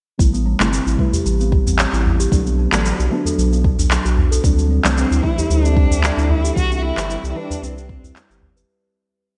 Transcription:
0.18 analog synth bass A1, synth stab C3 G3 A3 B3 E4, steel tongue drum G3, kick, shaker
0.33 steel tongue drum B3, shaker
0.46 steel tongue drum G3
0.59 analog synth bass G1, synth stab C3 G3 A3 E4 B4, steel tongue drum C4, clap, shaker
0.72 steel tongue drum G3, shaker
0.86 analog synth bass A1, steel tongue drum E4, shaker
0.97 synth stab C3 G3 A3 E4 B4, steel tongue drum G3, kick
1.13 steel tongue drum G4, udu, shaker
1.25 analog synth bass A1, steel tongue drum G3, shaker
1.40 steel tongue drum B3, shaker
1.52 steel tongue drum G3, kick
1.67 analog synth bass A1, steel tongue drum C4, udu, shaker
1.79 steel tongue drum G3, clap, shaker
1.93 analog synth bass A1, steel tongue drum E4, shaker
2.06 steel tongue drum G3, udu
2.20 steel tongue drum G4, shaker
2.30 analog synth bass B1, synth stab D3 F#3 A3 B3 D4, steel tongue drum F#3, kick, shaker
2.46 steel tongue drum B3, shaker
2.59 steel tongue drum F#3
2.71 analog synth bass A1, synth stab D3 F#3 A3 B3 D4, steel tongue drum D4, clap, shaker
2.85 steel tongue drum F#3, shaker
2.99 analog synth bass B1, steel tongue drum F#4, shaker
3.09 synth stab D3 F#3 A3 B3, steel tongue drum F#3
3.13 synth stab D4
3.25 steel tongue drum A4, udu, shaker
3.38 analog synth bass B1, steel tongue drum F#3, shaker
3.52 steel tongue drum B3, shaker
3.64 steel tongue drum F#3, kick
3.79 analog synth bass B1, steel tongue drum D4, udu, shaker
3.91 steel tongue drum F#3, clap, shaker
4.05 analog synth bass B1, steel tongue drum F#4, shaker
4.17 steel tongue drum F#3, udu
4.32 steel tongue drum A4, shaker
4.43 analog synth bass D2, synth stab E3 G3 A3 C4 D4, steel tongue drum G3, ambient pad D4, kick, shaker
4.58 steel tongue drum C4, shaker
4.66 ambient pad A4
4.70 steel tongue drum G3
4.81 synth stab E3 G3 A3, ambient pad C5, clap
4.85 analog synth bass C2, synth stab C4 D4, steel tongue drum D4, shaker
4.97 steel tongue drum G3, cello C4, shaker
5.10 analog synth bass D2, steel tongue drum E4, ambient pad E5, shaker
5.21 synth stab E3 G3 A3 C4, steel tongue drum G3, cello E4, kick
5.25 synth stab D4
5.38 steel tongue drum G4, ambient pad G5, udu, shaker
5.50 analog synth bass D2, steel tongue drum G3, cello D4, shaker
5.64 steel tongue drum C4, shaker
5.77 steel tongue drum G3, kick
5.91 analog synth bass D2, steel tongue drum D4, udu, shaker
6.03 steel tongue drum G3, clap, shaker
6.17 analog synth bass D2, steel tongue drum E4, shaker
6.29 steel tongue drum G3, cello E4, udu
6.44 steel tongue drum G4, shaker
6.55 analog synth bass C2, synth stab E3 G3 B3 C4 D4, steel tongue drum G3, cello F#4, kick, shaker
6.71 steel tongue drum C4, shaker
6.76 cello F#4
6.82 steel tongue drum G3, cello E4, ambient pad G4 D5
6.96 analog synth bass G1, synth stab E3 G3 C4 D4 B4, steel tongue drum E4, clap, shaker
7.03 ambient pad B4
7.10 steel tongue drum G3, shaker
7.24 analog synth bass C2, steel tongue drum G4, shaker
7.30 cello E4
7.34 synth stab E3 G3 C4 B4, steel tongue drum G3, cello D4
7.38 synth stab D4
7.50 steel tongue drum B4, udu, shaker
7.63 analog synth bass C2, steel tongue drum G3, cello C4, shaker
7.77 steel tongue drum C4, shaker
7.89 kick
8.03 analog synth bass C2, steel tongue drum E4, udu, shaker
8.15 steel tongue drum G3, clap, shaker
8.30 analog synth bass G1, steel tongue drum G4, shaker
8.42 steel tongue drum G3, udu
8.56 steel tongue drum B4, shaker

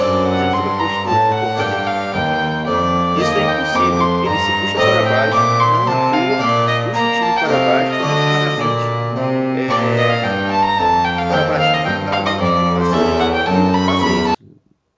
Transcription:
Already playing: harpsichord C4 D4
0.00 harpsichord F#2 A4, cello F#2, violin D5
0.27 violin F#5
0.53 harpsichord G2, cello G2, violin C6
0.80 violin A#5
1.07 harpsichord A2, cello A2, violin A5
1.34 violin F#5
1.56 harpsichord A#3 D4 G4, violin G5
1.60 harpsichord G2, cello G2
1.87 violin F5
2.14 harpsichord D#2, cello D#2, violin G5
2.67 harpsichord F2, cello F2, violin D5
3.16 harpsichord A#3 D#4 G4
3.21 harpsichord D#2, cello D#2, violin D#5
3.48 violin G5
3.73 harpsichord F2, cello F2, violin D6
4.00 violin C6
4.26 harpsichord G2, cello G2, violin A#5
4.75 harpsichord A3 C4 G4, violin D#5
4.80 harpsichord A2, cello A2
5.06 violin G5
5.33 harpsichord A#2, cello A#2, violin D6
5.60 violin C6
5.86 harpsichord C3, cello C3, violin A5
6.14 violin F5
6.38 harpsichord A#2 D4 G4, violin D5
6.42 cello A#2
6.68 violin D#5
6.94 harpsichord A#3, cello A#3, violin A#5
7.22 violin A5
7.37 violin G5
7.45 harpsichord A3 D#4 G4
7.49 harpsichord C3, cello C3, violin F5
7.92 violin D#5
7.99 harpsichord A3 D4 F#4
8.05 harpsichord D3, cello D3, violin D#5
8.58 harpsichord A#2, cello A#2, violin D5
9.16 cello C3, harpsichord C3
9.68 cello A#2, harpsichord A#2 D4 G4, violin D5
9.97 violin D#5
10.10 violin F5
10.23 harpsichord G2, cello G2, violin G5
10.51 violin A5
10.65 violin A#5
10.78 harpsichord F2, cello F2, violin A5
11.05 violin G5
11.18 violin F5
11.29 harpsichord D#2 C4 G4, cello D#2, violin G5
11.59 violin F5
11.73 violin D#5
11.85 harpsichord G2, cello G2, violin G5
12.12 violin F5
12.26 violin D#5
12.39 harpsichord F2, cello F2, violin D5
12.80 violin C5
12.90 harpsichord E2 C#4 A4, violin E5
12.94 cello E2
13.20 violin F#5
13.34 violin G5
13.46 harpsichord F#2, cello F#2, violin A5
13.74 violin B5
13.88 violin C#6
14.00 harpsichord E2, cello E2, violin B5
14.27 violin A5

